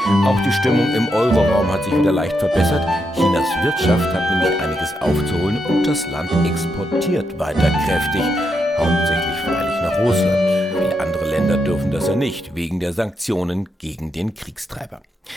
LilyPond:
<<
  \new Staff \with { instrumentName = "Violin" } { \time 4/4 \key b \minor \tempo 4 = 96 b''16 a''16 g''8 \tuplet 3/2 { fis''4 e''8 } d''16 cis''16 b'8 r8 d''8 | g''8 a''8 b''16 a''16 g''8 fis''16 e''16 g''8 fis''16 e''16 g''8 | fis''2.~ fis''16 r8. | fis''16 a''16 g''8 fis''16 e''16 d''8 g''8 fis''8 \tuplet 3/2 { e''4 d''8 } |
d''4 cis''2 r4 | }
  \new Staff \with { instrumentName = "Violin section" } { \time 4/4 \key b \minor r4 b'4 r4 b'4 | r4 c''4 r4 ais'4 | r4 b'4 r4 cis''4 | r4 b'4 r4 cis''4 |
r4 ais'4 r4 ais'4 | }
  \new Staff \with { instrumentName = "Harpsichord" } { \time 4/4 \key b \minor <d' b'>1 | <c' e' c''>2 <cis' fis' ais'>2 | <d' fis' b'>2 <cis' g' cis''>2 | <b b' d''>2 <cis' g' cis''>2 |
<cis' fis' ais'>1 | }
  \new Staff \with { instrumentName = "Harpsichord" } { \clef bass \time 4/4 \key b \minor g,4 r4 d,4 r4 | e,4 r4 e,4 r4 | d,4 r4 e,4 r4 | d,4 r4 e,4 r4 |
fis,4 r4 cis,4 r4 | }
  \new Staff \with { instrumentName = "Violin section" } { \time 4/4 \key b \minor r4 d'4 r4 d'4 | r4 c'4 r4 cis'4 | r4 d'4 r4 cis'4 | r4 d'4 r4 cis'4 |
r4 cis'4 r4 cis'4 | }
  \new Staff \with { instrumentName = "Viola section" } { \clef bass \time 4/4 \key b \minor r4 d4 r4 d4 | r4 e4 r4 fis4 | r4 fis4 r4 g4 | r4 b4 r4 g4 |
r4 fis4 r4 fis4 | }
  \new Staff \with { instrumentName = "Cello section" } { \clef bass \time 4/4 \key b \minor g,4 r4 d,4 r4 | e,4 r4 e,4 r4 | d,4 r4 e,4 r4 | d,4 r4 e,4 r4 |
fis,4 r4 cis,4 r4 | }
>>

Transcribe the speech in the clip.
Auch die Stimmung im Euroraum hat sich wieder leicht verbessert. Chinas Wirtschaft hat nämlich einiges aufzuholen und das Land exportiert weiter kräftig, hauptsächlich freilich nach Russland. Viele andere Länder dürfen das ja nicht, wegen der Sanktionen gegen den Kriegstreiber.